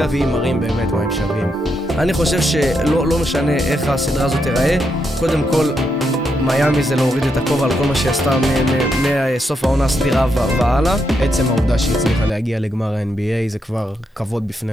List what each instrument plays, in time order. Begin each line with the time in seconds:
Already playing: tine electric piano G3 D4 F4 A4, string machine D4 A4 G5
0.09 analog synth bass F1
0.20 analog synth bass F1, clean electric guitar G4 A4 E5, trumpet section D5, open hi-hat
0.32 tine electric piano G3 D4 F4 A4, trumpet section D5
0.44 analog synth bass F2
0.68 analog synth bass F1, tine electric piano G3 D4 F4 A4, open hi-hat
0.82 analog synth bass F1
0.93 analog synth bass F2, clean electric guitar G4 A4 B4
1.05 analog synth bass F1, tine electric piano G3 D4 F4 A4, trumpet section C5
1.17 analog synth bass F1, open hi-hat
1.29 analog synth bass F2, clean electric guitar G4 A4 D5
1.41 analog synth bass F2
1.53 tine electric piano G3 D4 F4 A4
1.65 analog synth bass F1, open hi-hat
1.78 muted clean electric guitar stroke
1.89 analog synth bass D2, tine electric piano D3 F3 C4 E5, string machine F3 C4 E5, clean electric guitar F4 C5 E5, snare, closed hi-hat
2.02 analog synth bass D1
2.14 analog synth bass D1, open hi-hat
2.26 tine electric piano D3 F3 C4 E5, clean electric guitar F4 C5 E5, closed hi-hat
2.38 analog synth bass D2, snare, closed hi-hat
2.62 analog synth bass D1, tine electric piano D3 F3 C4 E5, clean electric guitar F4 C5 E5, open hi-hat
2.75 analog synth bass D1, trumpet section C5, closed hi-hat
2.86 analog synth bass D2, trumpet section C5, snare, closed hi-hat
2.99 analog synth bass D1, tine electric piano D3 F3 C4 E4
3.11 analog synth bass D1, open hi-hat
3.23 muted clean electric guitar stroke, closed hi-hat
3.35 analog synth bass D2, clean electric guitar F4 C5 E5, snare, closed hi-hat
3.47 tine electric piano D3 F3 C4 E5
3.59 analog synth bass D1, open hi-hat
3.72 muted clean electric guitar stroke, closed hi-hat
3.83 analog synth bass D2, tine electric piano D3 F3 C4 E5, clean electric guitar F4 C5 E5, snare, closed hi-hat
3.96 analog synth bass D1
4.07 analog synth bass D1, open hi-hat
4.20 tine electric piano D3 F3 C4, clean electric guitar F4 C5 F5, closed hi-hat
4.32 analog synth bass D2, trumpet section D5, snare, closed hi-hat
4.56 analog synth bass D1, tine electric piano D3 F3 C4, clean electric guitar F4 C5 E5, open hi-hat
4.68 analog synth bass D1, closed hi-hat
4.80 analog synth bass D2, snare, closed hi-hat
4.92 analog synth bass D1, tine electric piano D3 F3 C4 E4
5.04 analog synth bass D1, open hi-hat
5.17 muted clean electric guitar stroke, closed hi-hat
5.28 analog synth bass D2, clean electric guitar F4 C5 D5, snare, closed hi-hat
5.41 tine electric piano D3 A3 C4 E4
5.52 analog synth bass C3, string machine D4 A4, clean electric guitar E4 A4 D5, open hi-hat
5.65 closed hi-hat
5.77 analog synth bass C2, tine electric piano D3 A3 C4 E4, snare, closed hi-hat
5.89 analog synth bass C3
6.01 analog synth bass C3, snare, open hi-hat
6.13 tine electric piano D3 A3 C4 E4, clean electric guitar E4 A4 B4, closed hi-hat
6.25 analog synth bass C2, snare, closed hi-hat
6.49 analog synth bass C3, tine electric piano D3 A3 C4 E4, clean electric guitar E4 A4 D5, snare, open hi-hat
6.62 analog synth bass C3, trumpet section C5, closed hi-hat
6.73 analog synth bass C2, trumpet section C5, snare, closed hi-hat
6.86 analog synth bass C3, tine electric piano D3 A3 C4 E4
6.98 analog synth bass C3, snare, open hi-hat
7.10 muted clean electric guitar stroke, closed hi-hat
7.22 analog synth bass C2, clean electric guitar E4 A4 D5, snare, closed hi-hat
7.34 tine electric piano D3 A3 C4 E4
7.46 analog synth bass C3, snare, open hi-hat
7.59 muted clean electric guitar stroke, closed hi-hat
7.70 analog synth bass F2, tine electric piano D3 G3 A3 F4, string machine D4 G5, clean electric guitar G4 A4 D5, snare, closed hi-hat
7.83 analog synth bass F1, snare
7.95 analog synth bass F1, trumpet section D5, snare, open hi-hat
8.07 tine electric piano D3 G3 A3 F4, clean electric guitar G4 A4 F5, trumpet section D5, snare, closed hi-hat
8.19 analog synth bass F2, snare, closed hi-hat
8.32 snare
8.43 analog synth bass F1, tine electric piano D3 G3 A3 F4, clean electric guitar G4 A4 D5, snare, open hi-hat
8.55 analog synth bass F1, snare, closed hi-hat
8.67 analog synth bass F2, snare, closed hi-hat
8.79 analog synth bass F1, tine electric piano D3 G3 A3 F4, trumpet section C5, snare
8.91 analog synth bass F1, snare, open hi-hat
9.04 analog synth bass F2, muted clean electric guitar stroke, snare, closed hi-hat
9.64 analog synth bass D2, tine electric piano D3 F3 C4 E5, string machine F3 C4 E5, clean electric guitar E4 F4 C5 D5, kick, closed hi-hat, crash
9.77 analog synth bass D1
9.88 analog synth bass D1, open hi-hat
10.01 tine electric piano D3 F3 C4 E5, clean electric guitar E4 F4 C5 D5, closed hi-hat
10.12 analog synth bass D2, kick, snare, closed hi-hat
10.36 analog synth bass D1, tine electric piano D3 F3 C4 E5, clean electric guitar E4 F4 C5 D5, open hi-hat
10.49 analog synth bass D1, trumpet section C5, closed hi-hat
10.61 analog synth bass D2, trumpet section C5, kick, closed hi-hat
10.73 analog synth bass D1, tine electric piano D3 F3 C4 E4
10.85 analog synth bass D1, open hi-hat
10.98 closed hi-hat
11.09 analog synth bass D2, muted clean electric guitar stroke, kick, snare, closed hi-hat
11.21 tine electric piano D3 F3 C4 E5, clean electric guitar E4 F4 C5 D5
11.33 analog synth bass D1, open hi-hat
11.46 closed hi-hat
11.57 analog synth bass D2, tine electric piano D3 F3 C4 E5, clean electric guitar E4 F4 C5 D5, kick, closed hi-hat
11.71 analog synth bass D1
11.82 analog synth bass D1, open hi-hat
11.94 tine electric piano D3 F3 C4 E5, clean electric guitar E4 F4 C5 D5, closed hi-hat
12.06 analog synth bass D2, trumpet section D5, kick, snare, closed hi-hat